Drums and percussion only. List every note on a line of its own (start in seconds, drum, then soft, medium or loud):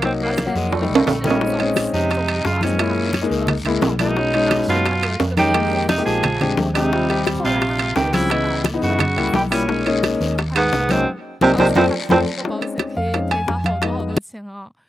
0.02 high bongo medium
0.02 high conga soft
0.02 high timbale medium
0.02 long guiro medium
0.20 high bongo soft
0.20 high conga soft
0.37 high bongo medium
0.37 high conga medium
0.37 high timbale medium
0.37 low timbale medium
0.37 short guiro medium
0.56 high bongo soft
0.56 high conga soft
0.56 short guiro medium
0.72 high bongo medium
0.72 high conga medium
0.72 high timbale medium
0.72 long guiro medium
0.95 low timbale medium
1.07 high bongo medium
1.07 low bongo medium
1.07 low conga medium
1.07 low timbale medium
1.07 short guiro medium
1.24 high bongo soft
1.24 low conga medium
1.24 short guiro medium
1.30 low timbale medium
1.41 high bongo medium
1.41 high conga soft
1.41 long guiro medium
1.59 high conga soft
1.59 high timbale medium
1.76 high bongo medium
1.76 high conga medium
1.76 high timbale medium
1.76 short guiro medium
1.93 high bongo soft
1.93 high conga soft
1.93 short guiro medium
2.10 high bongo medium
2.10 high conga soft
2.10 high timbale medium
2.10 long guiro medium
2.27 high bongo soft
2.27 high conga soft
2.27 high timbale medium
2.44 high bongo medium
2.44 low bongo medium
2.44 high conga soft
2.44 short guiro medium
2.61 high bongo soft
2.61 high conga medium
2.61 high timbale medium
2.61 short guiro medium
2.78 high bongo medium
2.78 high conga soft
2.78 high timbale loud
2.78 long guiro medium
2.96 high bongo soft
2.96 high conga soft
3.13 high bongo medium
3.13 high conga medium
3.13 high timbale medium
3.13 short guiro medium
3.30 high bongo soft
3.30 high conga soft
3.30 short guiro medium
3.47 high bongo medium
3.47 high conga soft
3.47 low conga medium
3.47 high timbale medium
3.47 long guiro medium
3.65 high conga soft
3.65 low conga medium
3.65 high timbale medium
3.81 high bongo medium
3.81 low bongo medium
3.81 high conga medium
3.81 low timbale medium
3.81 short guiro medium
3.99 high bongo soft
3.99 high conga medium
3.99 high timbale medium
3.99 short guiro medium
4.16 high bongo medium
4.16 high conga soft
4.16 long guiro medium
4.34 high conga soft
4.34 high timbale medium
4.51 high bongo medium
4.51 high conga medium
4.51 high timbale loud
4.51 short guiro medium
4.68 high bongo soft
4.68 high conga soft
4.68 short guiro medium
4.86 high bongo medium
4.86 high conga soft
4.86 high timbale medium
4.86 long guiro medium
5.02 high bongo soft
5.02 high conga soft
5.02 high timbale medium
5.20 high bongo medium
5.20 low bongo medium
5.20 high conga soft
5.20 low timbale medium
5.20 short guiro medium
5.37 high bongo soft
5.37 high conga medium
5.37 high timbale medium
5.37 short guiro medium
5.54 high bongo medium
5.54 high conga soft
5.54 high timbale loud
5.54 long guiro medium
5.71 high bongo soft
5.71 high conga soft
5.89 high bongo medium
5.89 high conga medium
5.89 high timbale medium
5.89 short guiro medium
6.06 high bongo soft
6.06 high conga soft
6.06 short guiro medium
6.23 high bongo medium
6.23 high conga soft
6.23 low conga medium
6.23 high timbale medium
6.23 long guiro medium
6.41 high conga soft
6.41 low conga medium
6.41 high timbale medium
6.57 high bongo medium
6.57 low bongo medium
6.57 high conga medium
6.57 short guiro medium
6.75 high bongo soft
6.75 high timbale medium
6.75 short guiro medium
6.92 high bongo medium
6.92 high conga soft
6.92 long guiro medium
7.09 high conga soft
7.09 high timbale medium
7.26 high bongo medium
7.26 high conga medium
7.26 high timbale medium
7.26 short guiro medium
7.43 high bongo soft
7.43 high conga soft
7.43 short guiro medium
7.61 high bongo medium
7.61 high conga soft
7.61 high timbale medium
7.61 long guiro medium
7.78 high bongo soft
7.78 high conga soft
7.78 high timbale medium
7.96 high bongo medium
7.96 low bongo medium
7.96 high conga soft
7.96 low timbale medium
7.96 short guiro medium
8.13 high bongo soft
8.13 high conga medium
8.13 high timbale medium
8.13 short guiro medium
8.30 high bongo medium
8.30 high conga soft
8.30 high timbale medium
8.30 long guiro medium
8.47 high bongo soft
8.47 high conga soft
8.64 high bongo medium
8.64 high conga medium
8.64 high timbale medium
8.64 short guiro medium
8.82 high bongo soft
8.82 high conga soft
8.82 short guiro medium
8.99 high bongo medium
8.99 high conga soft
8.99 low conga medium
8.99 high timbale loud
8.99 long guiro medium
9.17 high conga soft
9.17 high timbale medium
9.33 high bongo medium
9.33 low bongo medium
9.33 high conga medium
9.33 short guiro medium
9.52 high bongo soft
9.52 high timbale loud
9.52 short guiro medium
9.69 high bongo medium
9.69 high conga soft
9.69 long guiro medium
9.85 high conga soft
9.85 high timbale medium
10.03 high bongo medium
10.03 high conga medium
10.03 high timbale loud
10.03 short guiro medium
10.21 high bongo soft
10.21 high conga soft
10.21 short guiro medium
10.38 high bongo medium
10.38 high conga soft
10.38 high timbale medium
10.38 long guiro medium
10.55 high bongo soft
10.55 high conga soft
10.55 high timbale loud
10.72 high bongo medium
10.72 low bongo medium
10.72 high conga soft
10.72 short guiro medium
10.89 high bongo soft
10.89 high conga medium
10.89 high timbale medium
10.89 short guiro medium
11.41 low bongo loud
11.41 high conga loud
11.41 high timbale loud
11.41 long guiro loud
11.58 low bongo medium
11.58 high conga loud
11.58 high timbale medium
11.58 long guiro medium
11.75 low bongo medium
11.75 high conga loud
11.75 high timbale loud
11.75 long guiro loud
12.09 low bongo loud
12.09 high conga medium
12.09 high timbale loud
12.09 long guiro loud
12.44 high bongo medium
12.44 high conga soft
12.61 high conga soft
12.61 high timbale medium
12.78 high bongo medium
12.78 high conga medium
12.78 high timbale medium
12.95 high bongo soft
12.95 high conga soft
13.12 high bongo medium
13.12 high conga soft
13.12 high timbale medium
13.30 high bongo soft
13.30 high conga soft
13.30 high timbale medium
13.46 high bongo medium
13.46 low bongo medium
13.46 high conga soft
13.64 high bongo soft
13.64 high conga medium
13.64 high timbale medium
13.82 high bongo medium
13.82 high conga soft
13.82 high timbale loud
13.99 high bongo soft
13.99 high conga soft